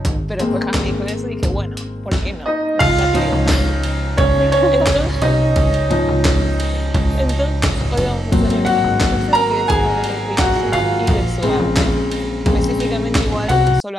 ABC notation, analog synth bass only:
X:1
M:4/4
L:1/16
Q:1/4=87
K:Db
V:1 name="Analog synth bass" clef=bass
A,,,4 A,,,4 A,,,4 z4 | D,,3 D,, D,,4 D,,6 C,,2 | D,,3 D,, D,,4 D,,6 G,,,2 | A,,,3 A,,, A,,,4 A,,,6 A,,,2 |
B,,,3 B,,, B,,,4 B,,,6 C,,2 |]